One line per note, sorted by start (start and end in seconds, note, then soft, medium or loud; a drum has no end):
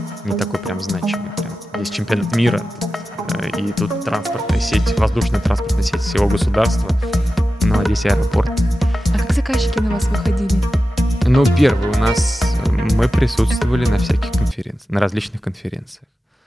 0.07 cabasa soft
0.17 cabasa soft
0.30 0.38 G#3 medium
0.30 cabasa soft
0.41 open hi-hat medium
0.41 cabasa medium
0.54 cowbell medium
0.54 cabasa soft
0.66 0.72 A#3 medium
0.66 cabasa soft
0.79 cabasa soft
0.89 open hi-hat medium
0.89 high tom soft
0.89 cabasa medium
1.02 1.10 G#3 medium
1.02 cabasa soft
1.13 cowbell medium
1.13 cabasa soft
1.37 1.44 A#3 medium
1.37 open hi-hat medium
1.37 low conga medium
1.37 cabasa medium
1.49 cabasa soft
1.61 cabasa soft
1.74 1.82 G#3 medium
1.74 cowbell medium
1.85 open hi-hat medium
1.85 cabasa medium
1.98 cabasa soft
2.09 2.16 A#3 medium
2.09 cabasa soft
2.22 high tom soft
2.22 cabasa soft
2.33 open hi-hat medium
2.33 cowbell medium
2.33 cabasa medium
2.46 2.54 G#3 medium
2.46 high tom soft
2.46 cabasa soft
2.58 cabasa soft
2.70 cabasa soft
2.81 2.88 A#3 medium
2.81 open hi-hat medium
2.81 high tom soft
2.81 cabasa medium
2.94 cowbell medium
2.94 cabasa soft
3.06 cabasa soft
3.18 3.26 G#3 medium
3.18 cabasa soft
3.29 open hi-hat medium
3.29 low conga medium
3.29 cabasa medium
3.43 cabasa soft
3.53 3.59 A#3 medium
3.53 cowbell medium
3.53 cabasa soft
3.67 cabasa soft
3.77 open hi-hat medium
3.77 high tom medium
3.77 cabasa medium
3.90 3.96 C#4 medium
3.90 cabasa soft
4.01 cabasa soft
4.14 open hi-hat soft
4.14 cowbell medium
4.14 cabasa soft
4.25 4.32 F4 loud
4.25 open hi-hat medium
4.25 cabasa medium
4.38 4.42 A#4 medium
4.38 cabasa soft
4.49 4.56 A#3 medium
4.49 kick loud
4.49 crash loud
4.49 cabasa soft
4.73 4.90 A#1 loud
4.73 open hi-hat loud
4.73 high tom medium
4.73 cowbell medium
4.73 cabasa medium
4.86 4.92 A#3 medium
4.86 cabasa soft
4.97 kick loud
4.97 cabasa soft
5.21 5.38 A#1 medium
5.21 5.28 A#3 medium
5.21 open hi-hat medium
5.21 low conga loud
5.21 cabasa medium
5.34 cowbell medium
5.34 cabasa soft
5.45 kick loud
5.45 cabasa soft
5.58 5.64 A#3 medium
5.69 5.86 A#1 medium
5.69 open hi-hat medium
5.69 cabasa loud
5.82 cabasa medium
5.93 6.00 A#3 medium
5.93 kick loud
5.93 cross-stick loud
5.93 cowbell medium
5.93 cabasa soft
6.06 high tom medium
6.17 6.34 A#1 loud
6.17 open hi-hat medium
6.17 cabasa loud
6.30 6.36 A#3 medium
6.30 high tom medium
6.30 cabasa soft
6.41 kick loud
6.41 cabasa soft
6.54 cowbell medium
6.64 6.82 A#1 loud
6.64 6.72 A#3 medium
6.64 open hi-hat loud
6.64 high tom medium
6.64 cabasa medium
6.78 cabasa medium
6.89 kick loud
6.89 cabasa soft
7.02 7.08 A#3 medium
7.13 7.30 A#1 medium
7.13 open hi-hat medium
7.13 cowbell medium
7.13 low conga loud
7.13 cabasa medium
7.26 cabasa medium
7.37 7.44 A#3 medium
7.37 kick loud
7.37 cabasa soft
7.61 7.78 A#1 medium
7.61 open hi-hat medium
7.61 high tom medium
7.61 cabasa loud
7.74 7.80 A#3 medium
7.74 cowbell medium
7.74 cabasa soft
7.85 kick loud
7.85 cross-stick loud
7.85 cabasa soft
8.09 8.26 A#1 loud
8.09 8.16 A#3 medium
8.09 open hi-hat loud
8.09 cabasa medium
8.22 cabasa medium
8.33 kick loud
8.33 cowbell medium
8.33 cabasa soft
8.46 8.52 A#3 medium
8.57 8.74 A#1 loud
8.57 open hi-hat loud
8.57 high tom medium
8.57 cabasa medium
8.71 cabasa medium
8.81 8.88 A#3 medium
8.81 kick loud
8.81 cabasa soft
8.94 cowbell medium
9.05 9.22 A#1 medium
9.05 open hi-hat loud
9.05 low conga medium
9.05 cabasa medium
9.18 9.24 A#3 medium
9.18 cabasa medium
9.30 kick loud
9.30 cabasa soft
9.53 9.70 A#1 medium
9.53 9.60 A#3 medium
9.53 open hi-hat loud
9.53 cowbell medium
9.53 cabasa loud
9.67 cabasa medium
9.78 kick loud
9.78 cross-stick loud
9.78 cabasa soft
9.90 9.96 A#3 medium
9.90 high tom medium
10.02 10.18 A#1 loud
10.02 open hi-hat medium
10.02 cabasa medium
10.14 high tom medium
10.14 cowbell medium
10.14 cabasa medium
10.25 10.32 A#3 medium
10.25 kick loud
10.25 cabasa soft
10.49 10.66 A#1 loud
10.49 open hi-hat loud
10.49 high tom medium
10.49 cabasa loud
10.62 10.68 A#3 medium
10.62 cabasa medium
10.73 kick loud
10.73 cowbell medium
10.73 cabasa soft
10.97 11.14 A#1 medium
10.97 11.04 A#3 medium
10.97 open hi-hat medium
10.97 low conga medium
10.97 cabasa medium
11.10 cabasa medium
11.22 kick loud
11.22 cabasa soft
11.34 11.40 A#3 medium
11.34 cowbell medium
11.45 11.62 F2 loud
11.45 11.52 F4 loud
11.45 open hi-hat loud
11.45 high tom medium
11.45 cabasa loud
11.59 cabasa medium
11.69 11.79 C4 medium
11.69 kick loud
11.69 cross-stick loud
11.69 cabasa soft
11.82 11.86 F4 medium
11.93 12.10 A#1 loud
11.93 open hi-hat loud
11.93 cowbell medium
11.93 cabasa medium
12.06 12.12 A#4 loud
12.06 cabasa medium
12.17 kick loud
12.17 cabasa soft
12.41 12.58 A#1 loud
12.41 12.48 A#3 medium
12.41 open hi-hat medium
12.41 high tom medium
12.41 cowbell medium
12.41 cabasa loud
12.55 cabasa medium
12.65 kick loud
12.65 cabasa soft
12.78 12.86 A#3 medium
12.89 13.06 A#1 medium
12.89 open hi-hat medium
12.89 low conga medium
12.89 cabasa medium
13.02 cowbell medium
13.02 cabasa medium
13.13 13.20 A#3 medium
13.13 kick loud
13.13 cabasa soft
13.37 13.54 A#1 medium
13.37 open hi-hat medium
13.37 cabasa loud
13.50 13.58 A#3 medium
13.50 cabasa medium
13.62 kick loud
13.62 cross-stick loud
13.62 cowbell medium
13.62 cabasa soft
13.75 high tom medium
13.85 14.02 A#1 loud
13.85 13.92 A#3 medium
13.85 open hi-hat medium
13.85 cabasa medium
13.98 high tom medium
13.98 cabasa medium
14.10 kick loud
14.10 cabasa soft
14.22 14.30 A#3 medium
14.22 cowbell medium
14.33 14.50 A#1 loud
14.33 open hi-hat medium
14.33 high tom medium
14.33 cabasa medium
14.46 cabasa soft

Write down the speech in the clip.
не такой прям значимый. Прям здесь чемпионат мира, тут, э, и тут транспортная сеть, воздушная транспортная сеть всего государства. Ну, а здесь аэропорт. А как заказчики на вас выходили? Ну, первый у нас э, мы присутствовали на всяких конференциях, на различных конференциях.